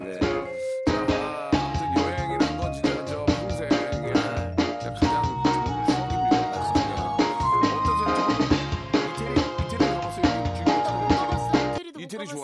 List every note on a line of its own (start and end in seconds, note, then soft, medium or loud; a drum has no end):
0.00 0.19 D#5 medium
0.21 0.37 G#1 medium
0.21 0.38 C#4 loud
0.21 0.37 F4 loud
0.21 0.38 F4 medium
0.21 0.37 G#4 loud
0.21 0.38 G#4 loud
0.21 0.37 C#5 loud
0.21 0.34 C#5 medium
0.21 0.37 F5 loud
0.21 0.38 F5 loud
0.21 kick loud
0.21 snare loud
0.45 1.28 C5 medium
0.86 1.03 G#1 loud
0.86 1.03 G#2 medium
0.86 1.03 C4 medium
0.86 1.02 D#4 loud
0.86 1.03 D#4 medium
0.86 1.02 G#4 medium
0.86 1.03 G#4 medium
0.86 1.02 C5 medium
0.86 1.03 D#5 medium
0.86 1.03 D#5 loud
0.86 kick loud
0.86 snare loud
1.08 1.24 G#1 loud
1.08 1.24 C4 medium
1.08 1.23 D#4 medium
1.08 1.24 D#4 loud
1.08 1.24 G#4 loud
1.08 1.24 G#4 medium
1.08 1.24 C5 medium
1.08 1.54 D#5 medium
1.08 1.24 D#5 loud
1.08 kick loud
1.08 snare loud
1.08 crash medium
1.52 1.79 C#2 medium
1.52 2.14 C#3 medium
1.52 1.82 C#4 medium
1.52 1.82 F4 medium
1.52 1.82 G#4 medium
1.52 1.81 F5 medium
1.52 2.36 G#5 loud
1.52 kick loud
1.52 snare loud
1.52 crash medium
1.74 kick loud
1.74 closed hi-hat medium
1.86 2.12 F2 medium
1.95 2.25 C#4 medium
1.95 2.07 F4 medium
1.95 2.25 F4 medium
1.95 2.25 G#4 medium
1.95 2.08 G#4 medium
1.95 2.08 C#5 medium
1.95 2.25 F5 medium
1.95 2.08 F5 medium
1.95 snare loud
1.95 closed hi-hat medium
2.18 2.35 C#2 medium
2.18 kick medium
2.18 closed hi-hat medium
2.29 2.39 F4 soft
2.29 2.39 G#4 medium
2.29 2.38 C#5 soft
2.29 2.38 F5 medium
2.40 2.58 D#2 medium
2.40 2.69 C#4 medium
2.40 2.69 F4 medium
2.40 2.69 G#4 medium
2.40 2.69 F5 medium
2.40 2.63 F5 loud
2.40 snare loud
2.40 closed hi-hat medium
2.62 2.80 C#2 medium
2.62 3.03 D#5 medium
2.62 kick loud
2.62 closed hi-hat medium
2.83 2.93 C#2 medium
2.83 3.12 C#4 medium
2.83 3.12 F4 medium
2.83 2.95 F4 medium
2.83 3.12 G#4 medium
2.83 2.95 G#4 medium
2.83 3.12 C5 medium
2.83 2.95 C#5 medium
2.83 2.96 F5 medium
2.83 snare loud
2.83 closed hi-hat medium
3.06 3.15 F#1 medium
3.06 3.49 D5 medium
3.06 snare soft
3.06 closed hi-hat medium
3.17 3.25 G#1 medium
3.27 3.79 A#1 loud
3.27 3.89 A#2 medium
3.27 3.56 D4 medium
3.27 3.56 G#4 medium
3.27 3.56 A#4 medium
3.27 3.56 F5 medium
3.27 kick loud
3.27 snare loud
3.27 closed hi-hat medium
3.50 3.90 D5 medium
3.50 kick loud
3.50 closed hi-hat medium
3.70 3.99 D4 medium
3.70 3.82 F4 medium
3.70 3.99 G#4 medium
3.70 3.82 G#4 medium
3.70 3.99 A#4 medium
3.70 3.82 D5 medium
3.70 4.00 F5 medium
3.70 3.83 F5 medium
3.70 snare loud
3.70 closed hi-hat loud
3.92 4.01 D2 medium
3.92 kick loud
3.92 closed hi-hat medium
4.03 4.17 A#1 medium
4.03 4.13 F4 soft
4.03 4.13 G#4 soft
4.03 4.12 D5 medium
4.03 4.12 F5 medium
4.15 4.33 A#2 loud
4.15 4.43 D4 medium
4.15 4.43 G#4 medium
4.15 4.43 A#4 medium
4.15 4.43 F5 loud
4.15 snare loud
4.15 closed hi-hat medium
4.36 4.63 F2 medium
4.36 kick loud
4.36 closed hi-hat medium
4.52 4.59 E5 medium
4.57 4.87 D4 medium
4.57 4.69 F4 medium
4.57 4.87 G#4 medium
4.57 4.69 G#4 medium
4.57 4.87 A#4 medium
4.57 4.69 D5 medium
4.57 4.87 F5 medium
4.57 4.70 F5 medium
4.57 5.04 F5 medium
4.57 snare loud
4.57 closed hi-hat medium
4.80 4.89 A#1 medium
4.80 closed hi-hat medium
4.91 5.00 G#1 medium
5.02 5.28 A#1 loud
5.02 5.63 A#2 medium
5.02 5.30 D#4 medium
5.02 5.30 F#4 medium
5.02 6.09 F#4 medium
5.02 5.30 A#4 medium
5.02 5.30 F#5 medium
5.02 6.08 F#5 medium
5.02 5.64 A#5 loud
5.02 kick loud
5.02 snare loud
5.02 closed hi-hat medium
5.23 kick loud
5.23 closed hi-hat medium
5.35 5.61 C2 medium
5.44 5.56 D#4 medium
5.44 5.74 D#4 medium
5.44 5.56 F#4 medium
5.44 5.74 F#4 medium
5.44 5.56 A#4 medium
5.44 5.74 A#4 medium
5.44 5.74 F#5 medium
5.44 5.57 F#5 medium
5.44 snare loud
5.44 closed hi-hat loud
5.66 5.84 A#1 medium
5.66 5.77 G#5 medium
5.66 kick loud
5.66 closed hi-hat medium
5.77 5.87 D#4 soft
5.77 5.86 F#4 medium
5.77 5.86 A#4 medium
5.77 5.86 F#5 medium
5.88 6.06 C2 medium
5.88 6.17 D#4 medium
5.88 6.17 F#4 medium
5.88 6.17 A#4 medium
5.88 6.17 F#5 medium
5.88 6.11 F#5 medium
5.88 snare loud
5.88 closed hi-hat medium
6.09 6.28 A#1 medium
6.09 6.74 A#4 medium
6.09 6.52 F#5 loud
6.09 6.74 A#5 medium
6.09 kick loud
6.09 closed hi-hat medium
6.31 6.41 A#1 medium
6.31 6.42 D#4 medium
6.31 6.61 D#4 medium
6.31 6.43 F#4 medium
6.31 6.61 F#4 medium
6.31 6.43 A#4 medium
6.31 6.61 A#4 medium
6.31 6.61 F5 medium
6.31 6.43 F#5 loud
6.31 snare loud
6.31 closed hi-hat medium
6.53 6.63 F1 medium
6.53 7.16 G#5 medium
6.53 closed hi-hat medium
6.66 6.74 F#1 medium
6.75 7.27 G#1 loud
6.75 7.37 G#2 medium
6.75 7.04 C#4 medium
6.75 7.04 F4 medium
6.75 7.04 G#4 medium
6.75 7.61 C#5 medium
6.75 7.04 F5 medium
6.75 7.61 C#6 medium
6.75 kick loud
6.75 snare loud
6.75 closed hi-hat loud
6.97 kick loud
6.97 closed hi-hat medium
7.18 7.47 C#4 medium
7.18 7.47 F4 medium
7.18 7.30 F4 medium
7.18 7.47 G#4 medium
7.18 7.30 G#4 medium
7.18 7.30 C#5 medium
7.18 7.47 F5 medium
7.18 7.31 F5 loud
7.18 7.40 A#5 loud
7.18 snare loud
7.18 closed hi-hat loud
7.40 7.49 C2 medium
7.40 8.25 C6 loud
7.40 kick medium
7.40 closed hi-hat medium
7.52 7.61 A#1 medium
7.52 7.61 F4 soft
7.52 7.61 G#4 soft
7.52 7.61 C#5 soft
7.52 7.60 F5 medium
7.61 7.81 G#1 loud
7.61 8.23 G#2 medium
7.61 7.90 C4 medium
7.61 7.90 D#4 medium
7.61 7.90 G#4 medium
7.61 7.90 D#5 medium
7.61 8.48 D#5 medium
7.61 8.48 D#6 medium
7.61 snare loud
7.61 closed hi-hat medium
7.85 8.11 D#2 medium
7.85 kick loud
7.85 closed hi-hat medium
8.05 8.34 C4 medium
8.05 8.34 D#4 medium
8.05 8.17 D#4 medium
8.05 8.34 G#4 medium
8.05 8.17 G#4 medium
8.05 8.18 C5 medium
8.05 8.18 D#5 loud
8.05 8.35 F5 loud
8.05 snare medium
8.17 snare medium
8.28 8.38 A#1 loud
8.28 snare loud
8.39 8.48 C2 medium
8.39 snare loud
8.49 8.68 C#2 loud
8.49 9.11 C#3 medium
8.49 8.78 F4 medium
8.49 8.78 G#4 medium
8.49 10.21 C5 medium
8.49 8.78 C#5 medium
8.49 10.21 C6 medium
8.49 kick loud
8.49 snare loud
8.49 crash loud
8.72 8.89 G#1 medium
8.72 kick loud
8.72 ride medium
8.93 9.22 F4 medium
8.93 9.05 F4 medium
8.93 9.22 G#4 medium
8.93 9.05 G#4 medium
8.93 9.22 C#5 loud
8.93 9.05 C#5 medium
8.93 9.05 F5 medium
8.93 snare loud
8.93 ride medium
9.05 muted fingered electric bass stroke soft
9.15 9.42 C#2 medium
9.15 ride medium
9.26 9.35 F4 soft
9.26 9.35 G#4 medium
9.26 9.35 C#5 soft
9.26 9.35 F5 medium
9.36 9.65 F4 medium
9.36 9.65 G#4 medium
9.36 9.65 C5 loud
9.36 kick loud
9.36 snare loud
9.36 ride medium
9.58 9.67 C#2 medium
9.58 kick loud
9.58 ride medium
9.68 9.77 F2 medium
9.79 9.97 C#2 loud
9.79 9.91 F4 medium
9.79 10.08 F4 medium
9.79 10.08 G#4 medium
9.79 9.91 G#4 medium
9.79 10.08 C#5 medium
9.79 9.91 C#5 medium
9.79 10.69 F5 medium
9.79 9.92 F5 medium
9.79 snare loud
9.79 ride medium
10.02 10.19 G#1 medium
10.02 ride medium
10.23 10.41 A#1 loud
10.23 10.84 A#2 medium
10.23 10.52 D4 medium
10.23 10.52 F4 medium
10.23 10.52 G#4 medium
10.23 10.52 A#4 medium
10.23 11.78 A#4 medium
10.23 10.52 F5 medium
10.23 11.78 A#5 medium
10.23 kick loud
10.23 snare loud
10.23 ride medium
10.45 10.62 F2 loud
10.45 kick loud
10.45 ride medium
10.66 10.95 D4 medium
10.66 10.78 D4 medium
10.66 10.95 F4 medium
10.66 10.95 G#4 medium
10.66 10.78 G#4 medium
10.66 10.95 A#4 medium
10.66 10.78 A#4 medium
10.66 10.95 F5 medium
10.66 10.79 F5 medium
10.66 11.72 G#5 loud
10.66 snare loud
10.66 ride medium
10.78 muted fingered electric bass stroke soft
10.88 11.14 A#1 medium
10.88 ride medium
10.99 11.09 D4 soft
10.99 11.09 G#4 soft
10.99 11.08 A#4 soft
10.99 11.08 F5 medium
11.10 11.39 D4 medium
11.10 11.39 F4 medium
11.10 11.39 G#4 medium
11.10 11.39 A#4 medium
11.10 11.39 F5 medium
11.10 kick loud
11.10 snare loud
11.10 ride medium
11.31 11.41 C2 loud
11.31 kick loud
11.31 ride medium
11.41 11.53 A#1 medium
11.53 11.70 C2 loud
11.53 11.64 D4 medium
11.53 11.78 D4 loud
11.53 11.78 F4 medium
11.53 11.78 G#4 loud
11.53 11.65 G#4 medium
11.53 11.78 A#4 loud
11.53 11.65 A#4 medium
11.53 11.78 F5 loud
11.53 11.65 F5 loud
11.53 snare loud
11.53 ride medium
11.74 11.78 G#1 medium